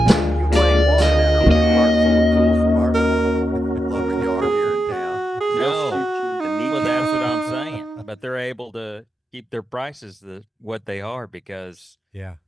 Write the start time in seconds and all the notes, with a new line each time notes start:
Already playing: D3 F4 G#4 A#4 G#5
0.05 D2 D4 G#4 D5 F5, closed hi-hat
0.09 F3 G#3, snare
0.50 A#2 F3 G#3 D4 G#4 D5 F5, closed hi-hat
0.56 D5
0.98 G#4 D5 F5, snare, closed hi-hat
1.02 D#5
1.41 D#3 F#4
1.46 D#2 A#3 C#4 F#4 A#4 C#5
1.51 D#5 F5
1.55 C#4
1.62 F#4
2.94 A#4
3.94 A#4
4.41 G#4
4.92 F#4
5.40 G#4
5.91 F#4
6.40 D#4